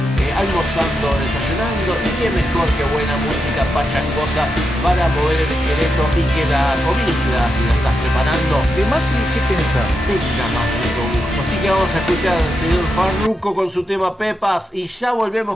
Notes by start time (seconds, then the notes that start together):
Already playing: C3 G3 C4 E4 G4 C5
0.17 D1 D2 A2 D3 A3 F4, kick, crash
0.49 D1 A2 D3 A3 D4 F4 D5, closed hi-hat
0.64 D3 A3 E4 F4 E5
0.79 D1 D2 A2 D3 A3 F4, snare, closed hi-hat
0.96 D3 A3 F4, closed hi-hat
1.11 D1 A2 D3 A3 F4, kick, closed hi-hat
1.26 A3 F4 F5, closed hi-hat
1.31 D3
1.40 D1 D4 D5, closed hi-hat
1.59 D3 A3 F4
1.73 D1 A2 D3 A3 F4, closed hi-hat
1.89 D3 A3 D4 F4 D5, closed hi-hat
2.04 D1 D2 A2 D3 A3 B3 B4, snare, closed hi-hat
2.08 F4
2.37 D1 A2 D3 A3 F4, kick, closed hi-hat
2.53 D3 A3 F4, closed hi-hat
2.67 D1 D2 A2 D3 A3 F4 A4, kick, closed hi-hat
2.98 D1 A2 D3 A3, closed hi-hat
3.03 F4
3.14 D3 A3 F4, snare
3.30 D1 D2 A2 D3 A3 D4 D5, snare, closed hi-hat
3.34 F4
3.46 D3 A3 F4, closed hi-hat
3.61 D1 A2 D3 A3 F4, kick, closed hi-hat
3.77 D3 A3 F4, closed hi-hat
3.93 D1, closed hi-hat
4.10 D3 A3 F4
4.24 D1 A2 D3 A3 F4, closed hi-hat
4.40 D3 A3 F4, closed hi-hat
4.55 B1 D2 A2 D3 A3 F4, snare, closed hi-hat
4.72 closed hi-hat
4.87 C2 C3 G3 C4 E4 G4 C5, kick, closed hi-hat
5.01 C4 E4 G4 C5
5.17 C2 C3 G3 C4 E4 G4 C5, crash
5.49 C2 C4 E4 G4 C5, closed hi-hat
5.65 C4 D4 E4 G4 C5 D5, snare
5.81 C2 C3 G3 C4 E4 G4 C5, snare, closed hi-hat
5.97 C4 E4 G4 C5, closed hi-hat
6.13 C2 C4 E4 G4 C5, kick, closed hi-hat
6.29 C4 E4 G4 C5 E5, closed hi-hat
6.43 C2 C4 C5, closed hi-hat
6.61 C4 E4 G4 C5
6.75 C2 C4 E4 G4, closed hi-hat
6.79 C5
6.91 C4 E4 G4 C5, closed hi-hat
7.07 C2 C3 G3 A3 C4 E4 G4 A4 C5, snare, closed hi-hat
7.38 C2 C4 E4 G4 C5, kick, closed hi-hat
7.54 C4 E4 G4 C5, closed hi-hat
7.70 C2 C3 G3 C4 E4 G4 C5, kick, closed hi-hat
8.01 C2 C4 E4 G4 C5, closed hi-hat
8.17 C4 E4 G4 C5
8.33 C2 C3 G3 C4 E4 G4 C5, snare, closed hi-hat
8.49 C4 E4 G4 C5, closed hi-hat
8.64 C2 C4 E4 G4 C5, kick, closed hi-hat
8.79 C4 E4 G4 C5, closed hi-hat
8.95 C2, closed hi-hat
9.11 C4 E4 G4 C5
9.27 C2 C4 E4 G4 C5, closed hi-hat
9.42 C4 E4 G4 C5, closed hi-hat
9.57 C2 C3 G3 C4 E4 G4 C5, snare, closed hi-hat
9.74 closed hi-hat
9.88 D1 D2 A2 D3 A3 F4, kick, closed hi-hat
10.04 D3 A3 F4
10.20 D1 D2 A2 D3 A3 F4, crash
10.51 D1 A2 D3 A3 D4 F4, closed hi-hat
10.56 D5
10.67 D3 A3 E4 F4
10.72 E5
10.82 D1 D2 A2 D3 A3 F4, snare, closed hi-hat
10.99 D3 A3 F4, closed hi-hat
11.14 D1 A2 D3 A3 F4, kick, closed hi-hat
11.20 D5
11.30 D3 A3 F4 F5, closed hi-hat
11.45 D1 D4 D5, closed hi-hat
11.61 D3 A3 F4
11.77 D1 A2 D3 A3 F4, closed hi-hat
11.92 D3 A3 D4 F4, closed hi-hat
11.96 D5
12.08 D1 D2 A2 D3 A3 B3 F4, snare, closed hi-hat
12.12 B4
12.40 D1 A2 D3 A3 F4, kick, closed hi-hat
12.56 D3 A3 F4, closed hi-hat
12.71 D1 D2 A2 D3 A3 F4 A4, kick, closed hi-hat
13.02 D1 A2 D3 A3 F4, closed hi-hat
13.18 D3 A3 F4, snare